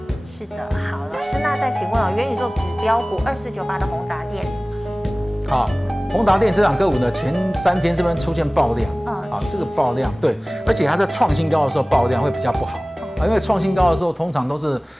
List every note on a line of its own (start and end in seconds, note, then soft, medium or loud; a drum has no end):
0.09 0.67 E2 medium
0.09 0.69 E2 medium
0.09 kick medium
0.51 1.73 G#3 medium
0.70 1.09 F#2 medium
0.70 1.29 E3 medium
0.70 kick medium
1.12 1.94 G#4 medium
1.12 1.32 D5 medium
1.12 1.33 F#5 medium
1.12 muted upright bass stroke soft
1.32 1.93 G#2 medium
1.32 1.90 B2 medium
1.32 1.53 D5 medium
1.32 1.54 F#5 medium
1.32 kick medium
1.54 1.73 D5 medium
1.54 1.74 F#5 medium
1.74 2.36 G#3 medium
1.74 1.94 E5 medium
1.74 1.95 G#5 medium
1.94 2.55 F#2 medium
1.94 2.52 E3 medium
1.94 3.61 G#4 medium
1.94 2.15 E5 medium
1.94 2.16 G#5 medium
1.94 kick medium
2.17 2.36 E5 medium
2.17 2.37 G#5 medium
2.36 2.99 G#3 medium
2.36 2.56 G5 medium
2.36 2.57 B5 medium
2.56 3.17 E2 medium
2.56 3.15 E2 medium
2.56 2.77 G5 medium
2.56 2.78 B5 medium
2.56 kick medium
2.78 2.97 G5 medium
2.78 2.98 B5 medium
2.99 4.23 G#3 medium
2.99 4.81 B5 medium
3.18 3.79 D2 medium
3.18 3.77 E3 medium
3.18 kick medium
3.61 4.44 G#4 medium
3.80 4.41 B1 medium
3.80 4.39 B2 medium
3.80 kick medium
4.23 4.85 G#3 medium
4.43 5.03 A1 medium
4.43 5.01 E3 medium
4.43 6.09 G#4 medium
4.43 kick medium
4.85 5.48 G#3 medium
5.05 5.65 G#1 medium
5.05 5.64 E2 medium
5.05 kick medium
5.48 6.72 G#3 medium
5.48 5.68 E5 medium
5.67 6.28 F#1 medium
5.67 6.25 E3 medium
5.67 5.88 D5 medium
5.67 kick medium
5.90 6.09 G5 medium
6.10 6.92 G#4 medium
6.10 6.30 D5 medium
6.29 6.90 G#1 medium
6.29 6.88 B2 medium
6.29 6.50 E5 medium
6.29 kick medium
6.52 6.72 D5 medium
6.72 7.34 G#3 medium
6.72 6.92 G5 medium
6.92 7.52 A1 medium
6.92 7.51 E3 medium
6.92 7.53 G#4 medium
6.92 7.13 D5 medium
6.92 kick medium
7.14 7.34 E5 medium
7.34 7.53 G#3 medium
7.34 7.54 D5 medium
7.54 8.15 B1 medium
7.54 8.13 E2 medium
7.54 7.75 G5 medium
7.54 kick medium
7.76 7.96 D5 medium
7.97 9.22 G#3 medium
7.97 9.80 E5 medium
8.17 8.77 C#2 medium
8.17 8.76 E3 medium
8.17 kick medium
8.60 9.42 G#4 medium
8.80 9.40 D2 medium
8.80 9.38 B2 medium
8.80 kick medium
9.23 9.83 G#3 medium
9.42 10.03 E2 medium
9.42 10.01 E3 medium
9.42 10.03 G#4 medium
9.42 kick medium
9.85 10.03 G#3 medium
10.04 10.63 A2 medium
10.04 10.65 A2 medium
10.04 kick medium
10.47 12.57 G3 medium
10.47 10.67 E5 medium
10.67 11.28 G#2 medium
10.67 11.26 E3 medium
10.67 10.88 E5 medium
10.67 kick medium
10.89 11.09 G5 medium
11.09 11.93 G4 medium
11.09 11.28 E5 medium
11.29 11.88 E2 medium
11.29 11.90 G2 medium
11.29 11.49 E5 medium
11.29 kick medium
11.51 11.71 E5 medium
11.71 11.91 G5 medium
11.91 12.53 F#2 medium
11.91 12.51 E3 medium
11.91 12.57 G4 medium
11.91 12.10 E5 medium
11.91 kick medium
12.12 12.33 E5 medium
12.34 12.54 E5 medium
12.54 13.15 E2 medium
12.54 13.13 A2 medium
12.54 12.75 G5 medium
12.54 kick medium
12.75 12.95 E5 medium
12.97 14.00 G3 medium
12.97 14.00 E5 medium
13.17 13.78 D2 medium
13.17 13.76 E3 medium
13.17 kick medium
13.60 14.00 G4 medium
13.79 14.00 C#2 medium
13.79 14.00 E2 medium
13.79 kick medium